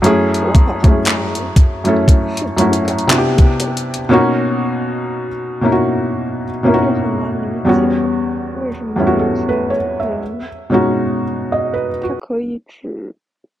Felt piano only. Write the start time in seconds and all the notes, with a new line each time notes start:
0.02 F#2 A3 C#4 E4
0.06 G#4
0.82 F#2 A3 C#4 E4
0.87 G#4
1.84 F#2 A3 C#4 E4
1.88 A4
2.57 F#2 A3 C#4 E4
2.61 F#4
3.07 C3 B3 D4 E4
3.12 F#4
3.18 G4
4.09 B2 A#3 C#4 D#4
4.13 F#4
5.61 B2 A#3 C#4 D#4
5.66 E4
5.72 F#4
6.63 B2 A#3 C#4 D#4
6.67 E4
6.74 F#4
7.65 E2 G3 B3 C#4
7.69 F#4
8.96 E2 G3 B3 C#4
9.00 E4
9.07 F#4
9.19 A4
9.49 B4
9.70 C#5
10.00 E5
10.70 B2 G#3 C#4 D#4
10.74 F#4
11.52 D#5
11.74 B4
12.03 F#4